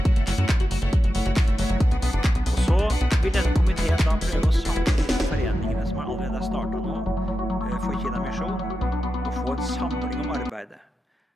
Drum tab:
CC |----------------|----------------|----------------|x---------------|
HH |xxoxxxoxxxoxoxox|xxoxxxoxxxoxxxox|xxoxxxoxxxoxoxox|--xxxxxxxxxxxxxx|
CP |--x-x-------x---|----x-------x---|--x-x-------x---|----------------|
SD |----------------|----------------|------------oooo|----------------|
BD |o---o---o---o---|o---o---o---o---|o---o---o---o---|----------------|

CC |----------------|----------------|
HH |xxxxxxxxxxxxxxxx|xxxxxxxxxxxxxxxx|
CP |----------------|----------------|
SD |----------------|----------------|
BD |----------------|----------------|